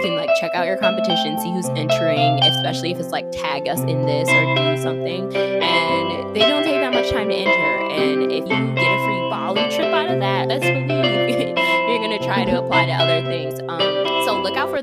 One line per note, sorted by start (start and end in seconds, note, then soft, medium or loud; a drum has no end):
0.00 0.56 C4 medium
0.00 0.28 D5 medium
0.04 muted steel-string acoustic guitar stroke medium
0.28 0.78 E5 medium
0.57 1.63 C4 medium
0.83 2.12 A3 medium
0.83 1.09 E5 medium
1.10 1.85 G5 loud
1.37 1.90 A4 medium
1.63 2.16 C3 medium
1.63 2.70 C4 medium
1.90 2.14 A4 medium
1.90 2.15 E5 loud
2.16 2.95 C3 medium
2.16 2.41 F5 medium
2.42 2.91 G5 loud
2.71 3.75 C4 medium
2.95 4.27 F3 medium
3.50 4.02 A4 medium
3.75 4.29 C3 medium
3.75 4.25 C4 medium
4.03 4.25 A4 medium
4.28 5.87 C3 medium
4.28 4.52 E4 medium
4.28 4.52 C5 loud
4.56 5.30 G4 medium
4.56 5.30 E5 medium
4.83 5.88 C4 medium
5.09 6.37 G3 medium
5.35 5.59 G4 medium
5.35 5.58 D5 loud
5.61 6.10 E4 medium
5.61 6.12 G4 medium
5.61 6.09 C5 medium
5.88 6.39 G2 medium
5.88 6.92 C4 medium
6.13 7.71 G4 medium
6.39 6.65 G4 medium
6.39 6.65 E5 loud
6.39 muted steel-string acoustic guitar stroke medium
6.66 6.91 G4 medium
6.66 6.90 E5 loud
6.93 8.00 C4 medium
6.93 7.42 G4 medium
6.93 7.45 D5 loud
7.19 8.47 G3 medium
7.46 7.94 E4 medium
7.46 7.94 C5 loud
7.73 8.51 G4 medium
7.97 8.35 C4 medium
7.97 9.05 C4 medium
7.97 8.35 G4 loud
7.97 muted steel-string acoustic guitar stroke medium
8.26 8.48 E4 medium
8.50 10.08 C3 medium
8.50 8.58 C4 medium
8.50 8.57 A4 loud
8.77 9.52 E4 medium
8.77 9.52 C5 loud
9.05 10.08 C4 medium
9.30 10.58 A3 medium
9.56 9.80 A4 medium
9.56 9.80 D5 medium
9.82 10.57 G4 medium
9.82 10.57 E5 medium
9.82 muted steel-string acoustic guitar stroke medium
10.08 10.61 C3 medium
10.08 11.14 C4 medium
10.36 10.58 A4 medium
10.62 11.40 C3 medium
10.62 10.69 F4 medium
10.62 10.69 C5 medium
10.89 11.01 G4 medium
10.89 11.01 E5 medium
11.03 11.51 F4 medium
11.03 11.56 D5 medium
11.14 12.20 C4 medium
11.40 12.71 F3 medium
11.57 12.42 E4 medium
11.57 12.43 C5 medium
11.94 12.45 A4 medium
12.20 12.72 C3 medium
12.20 13.25 C4 medium
12.46 12.69 A4 medium
12.72 14.30 C3 medium
12.72 12.80 E4 medium
12.72 12.79 C5 loud
13.00 13.74 G4 medium
13.00 13.80 E5 loud
13.25 14.30 C4 medium
13.50 muted steel-string acoustic guitar stroke medium
13.79 14.02 G4 medium
13.79 14.05 D5 loud
14.04 14.53 E4 medium
14.04 14.55 G4 medium
14.04 14.53 C5 medium
14.30 14.77 G2 medium
14.30 14.77 C4 medium
14.56 14.77 G4 medium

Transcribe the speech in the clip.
can like check out your competition, see who's entering, especially if it's like tag us in this or do something. And they don't take that much time to enter. And if you get a free Bali trip out of that, best believe you're gonna try to apply to other things. Um, so look out for